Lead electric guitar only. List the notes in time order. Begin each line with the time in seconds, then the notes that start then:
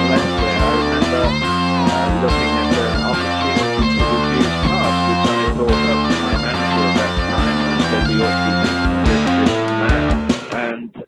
Already playing: C5
0.18 D5
0.37 C5
0.82 D5
1.04 D5
1.24 C5
1.83 A#4
2.29 C5
2.65 D5
2.95 F5
3.21 D5
3.41 C5
3.63 D5
3.82 C5
4.24 D5
4.46 D5
4.63 C5
5.73 C5
6.05 D5
6.36 F5
6.55 D5
6.70 A4
6.77 C5
6.97 D5
7.19 D5
7.61 D5
7.84 G5
8.05 F5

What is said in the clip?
left there, I remember uh, looking at an opportunity to reduce costs, which I brought up to my manager at that time, and I said we ought to be thinking of this, this, and that. And